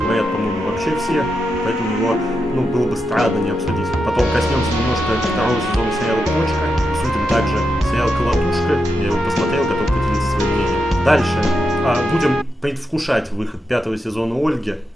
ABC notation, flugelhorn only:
X:1
M:4/4
L:1/16
Q:1/4=58
K:Ebdor
V:1 name="Flugelhorn"
c2 B6 z6 B2- | B2 G4 A2 B3 c3 d2 | A2 z B3 c2 B3 A3 A2 |]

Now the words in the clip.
говорят, по-моему, вообще все поэтому его, ну, было бы странно не обсудить. Потом коснемся немножко второго сезона сериала «Почка», обсудим также сериал «Колотушка», я его посмотрел, готов поделиться своим мнением. Дальше а, будем предвкушать выход пятого сезона «Ольги»,